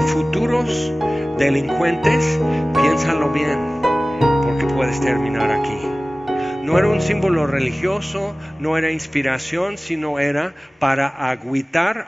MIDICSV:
0, 0, Header, 1, 2, 480
1, 0, Start_track
1, 0, Key_signature, -6, "minor"
1, 0, Tempo, 687285
1, 1433, Time_signature, 6, 3, 24, 8
1, 1434, Tempo, 710900
1, 2394, Tempo, 762389
1, 3354, Tempo, 832178
1, 3834, Tempo, 890208
1, 5274, Tempo, 869565
1, 6969, End_track
2, 0, Start_track
2, 0, Title_t, "Grand piano"
2, 0, Program_c, 0, 0
2, 0, Control_c, 0, 64, 127
2, 0, Note_on_c, 0, 39, 52
2, 0, Note_on_c, 0, 51, 50
2, 0, Note_on_c, 0, 70, 60
2, 0, Note_on_c, 0, 82, 90
2, 6, Control_c, 0, 64, 0
2, 102, Control_c, 0, 64, 127
2, 215, Note_off_c, 0, 39, 0
2, 221, Note_off_c, 0, 51, 0
2, 228, Note_on_c, 0, 58, 40
2, 229, Note_on_c, 0, 63, 46
2, 232, Note_on_c, 0, 66, 46
2, 444, Note_off_c, 0, 58, 0
2, 444, Note_off_c, 0, 63, 0
2, 446, Note_off_c, 0, 66, 0
2, 471, Note_on_c, 0, 58, 48
2, 473, Note_on_c, 0, 63, 45
2, 475, Note_on_c, 0, 66, 51
2, 677, Note_off_c, 0, 70, 0
2, 685, Note_off_c, 0, 58, 0
2, 686, Note_off_c, 0, 63, 0
2, 687, Note_off_c, 0, 66, 0
2, 701, Note_off_c, 0, 82, 0
2, 704, Note_on_c, 0, 80, 78
2, 707, Note_on_c, 0, 68, 64
2, 708, Note_on_c, 0, 58, 44
2, 712, Note_on_c, 0, 63, 43
2, 717, Note_on_c, 0, 66, 47
2, 924, Note_off_c, 0, 58, 0
2, 926, Note_off_c, 0, 63, 0
2, 929, Note_off_c, 0, 66, 0
2, 948, Note_on_c, 0, 58, 42
2, 951, Note_on_c, 0, 63, 41
2, 953, Note_on_c, 0, 66, 43
2, 1161, Note_off_c, 0, 68, 0
2, 1165, Note_off_c, 0, 58, 0
2, 1167, Note_off_c, 0, 63, 0
2, 1168, Note_off_c, 0, 66, 0
2, 1177, Note_on_c, 0, 78, 82
2, 1185, Note_on_c, 0, 58, 46
2, 1186, Note_on_c, 0, 66, 63
2, 1187, Note_off_c, 0, 80, 0
2, 1191, Note_on_c, 0, 63, 46
2, 1406, Note_off_c, 0, 58, 0
2, 1410, Note_off_c, 0, 63, 0
2, 1414, Note_off_c, 0, 66, 0
2, 1418, Note_on_c, 0, 82, 96
2, 1422, Note_on_c, 0, 39, 62
2, 1425, Note_on_c, 0, 51, 62
2, 1427, Note_off_c, 0, 78, 0
2, 1427, Note_on_c, 0, 70, 79
2, 1445, Control_c, 0, 64, 0
2, 1558, Control_c, 0, 64, 127
2, 1659, Note_off_c, 0, 39, 0
2, 1660, Note_off_c, 0, 51, 0
2, 1669, Note_on_c, 0, 59, 54
2, 1674, Note_on_c, 0, 63, 47
2, 1677, Note_on_c, 0, 68, 59
2, 1880, Note_off_c, 0, 70, 0
2, 1885, Note_off_c, 0, 59, 0
2, 1887, Note_off_c, 0, 63, 0
2, 1889, Note_off_c, 0, 68, 0
2, 1903, Note_off_c, 0, 82, 0
2, 1903, Note_on_c, 0, 85, 115
2, 1909, Note_on_c, 0, 59, 52
2, 1909, Note_on_c, 0, 63, 55
2, 1911, Note_on_c, 0, 73, 86
2, 1916, Note_on_c, 0, 68, 59
2, 2124, Note_off_c, 0, 63, 0
2, 2125, Note_off_c, 0, 59, 0
2, 2128, Note_off_c, 0, 68, 0
2, 2153, Note_on_c, 0, 59, 53
2, 2155, Note_on_c, 0, 63, 54
2, 2161, Note_on_c, 0, 68, 53
2, 2370, Note_off_c, 0, 59, 0
2, 2372, Note_off_c, 0, 63, 0
2, 2375, Note_off_c, 0, 68, 0
2, 2395, Note_on_c, 0, 59, 55
2, 2396, Note_on_c, 0, 68, 58
2, 2397, Note_on_c, 0, 63, 48
2, 2599, Note_off_c, 0, 73, 0
2, 2602, Note_off_c, 0, 59, 0
2, 2602, Note_off_c, 0, 68, 0
2, 2603, Note_off_c, 0, 63, 0
2, 2620, Note_off_c, 0, 85, 0
2, 2620, Note_on_c, 0, 83, 99
2, 2623, Note_on_c, 0, 59, 54
2, 2624, Note_on_c, 0, 71, 74
2, 2627, Note_on_c, 0, 63, 59
2, 2631, Note_on_c, 0, 68, 60
2, 2835, Note_off_c, 0, 59, 0
2, 2837, Note_off_c, 0, 63, 0
2, 2840, Note_off_c, 0, 68, 0
2, 2843, Note_off_c, 0, 71, 0
2, 2856, Note_on_c, 0, 37, 67
2, 2857, Note_off_c, 0, 83, 0
2, 2859, Note_on_c, 0, 49, 73
2, 2859, Note_on_c, 0, 82, 121
2, 2860, Note_on_c, 0, 70, 84
2, 2873, Control_c, 0, 64, 0
2, 2979, Control_c, 0, 64, 127
2, 3093, Note_off_c, 0, 37, 0
2, 3095, Note_off_c, 0, 49, 0
2, 3110, Note_on_c, 0, 61, 57
2, 3114, Note_on_c, 0, 66, 59
2, 3115, Note_on_c, 0, 68, 60
2, 3332, Note_off_c, 0, 61, 0
2, 3334, Note_off_c, 0, 66, 0
2, 3335, Note_off_c, 0, 68, 0
2, 3361, Note_on_c, 0, 61, 55
2, 3364, Note_on_c, 0, 66, 56
2, 3367, Note_on_c, 0, 68, 59
2, 3565, Note_off_c, 0, 70, 0
2, 3569, Note_off_c, 0, 61, 0
2, 3570, Note_off_c, 0, 66, 0
2, 3572, Note_off_c, 0, 68, 0
2, 3586, Note_on_c, 0, 80, 96
2, 3587, Note_off_c, 0, 82, 0
2, 3592, Note_on_c, 0, 61, 52
2, 3593, Note_on_c, 0, 68, 72
2, 3597, Note_on_c, 0, 66, 50
2, 3812, Note_off_c, 0, 61, 0
2, 3814, Note_off_c, 0, 66, 0
2, 3827, Note_off_c, 0, 68, 0
2, 3832, Note_on_c, 0, 61, 47
2, 3835, Note_on_c, 0, 68, 51
2, 3836, Note_on_c, 0, 66, 48
2, 4051, Note_off_c, 0, 61, 0
2, 4053, Note_off_c, 0, 66, 0
2, 4053, Note_off_c, 0, 68, 0
2, 4072, Note_off_c, 0, 80, 0
2, 4073, Note_on_c, 0, 78, 83
2, 4078, Note_on_c, 0, 61, 46
2, 4078, Note_on_c, 0, 66, 60
2, 4082, Note_on_c, 0, 68, 49
2, 4297, Note_off_c, 0, 61, 0
2, 4299, Note_off_c, 0, 68, 0
2, 4301, Note_off_c, 0, 66, 0
2, 4312, Note_on_c, 0, 46, 49
2, 4313, Note_on_c, 0, 39, 55
2, 4315, Note_on_c, 0, 54, 47
2, 4316, Note_off_c, 0, 78, 0
2, 4316, Note_on_c, 0, 75, 66
2, 4317, Note_on_c, 0, 63, 47
2, 4319, Note_on_c, 0, 58, 50
2, 4319, Note_on_c, 0, 66, 44
2, 4329, Control_c, 0, 64, 0
2, 4433, Control_c, 0, 64, 127
2, 5929, Note_off_c, 0, 46, 0
2, 5931, Note_off_c, 0, 39, 0
2, 5933, Note_off_c, 0, 54, 0
2, 5934, Note_off_c, 0, 75, 0
2, 5935, Note_off_c, 0, 63, 0
2, 5937, Note_off_c, 0, 58, 0
2, 5937, Note_off_c, 0, 66, 0
2, 6969, End_track
0, 0, End_of_file